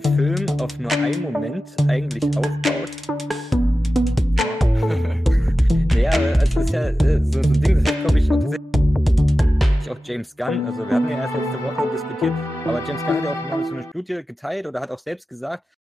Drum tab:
HH |x-----x-x-x-x---x---x-----------|x-----x-x-x-x---x---xxxx--x-o---|x-----x-x-x-x---x---x-----------|x-----x-x---x---x---xxxx--x-----|
CP |----------------x---------------|----------------x---------------|----------------x---------------|------------x---x---------------|
SD |--------------------------------|------------r---------------r---|--------------------------------|--------------------------------|
BD |--------------------------------|--------------------------------|o-----------o-------o-----------|o-----o-----o-------o-----------|

HH |x-----x-x-x-x---x---x-----------|x-----x-x-x-x-------------------|--------------------------------|--------------------------------|
CP |----------------x---------------|--------------------------------|--------------------------------|--------------------------------|
SD |--------------------------------|------------r---o---------------|--------------------------------|--------------------------------|
BD |o-----------o-------o-----------|o-----o-----o---o---------------|--------------------------------|--------------------------------|